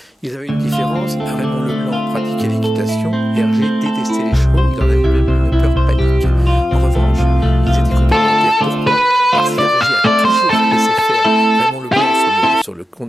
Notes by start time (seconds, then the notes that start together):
0.49 D2
0.72 F4
0.96 C4
1.20 A3
1.44 D3
1.69 A3
1.93 F4
2.17 C4
2.40 A2
2.64 A4
2.89 E4
3.13 C4
3.37 A3
3.62 C4
3.86 A4
4.09 E4
4.32 C2 C3
4.58 C5
4.81 C2 G4
5.04 C2 E4
5.28 C2 C4
5.52 C2 E4
5.76 C2 C5
5.99 C2 G4
6.23 C2 F2
6.47 F4
6.71 C2 C4
6.95 C2 A3
7.18 C2 F3
7.42 C2 A3
7.67 C2 F4
7.91 C2 C4
8.12 D3 A3 C4 F4 A4
8.60 D3 A3 C4 F4
8.87 B4
9.33 D3 A3 C4 F4
9.38 C5
9.58 D5
9.81 F5
10.04 A3 C4 E4 A4 D5
10.25 C5
10.49 A3 C4 E4 A4
10.54 A4
10.72 A4
10.98 A4
11.24 A3 C4 E4 A4
11.93 C4 E4 A4
11.97 G4 C5
12.43 C4 E4 G4 C5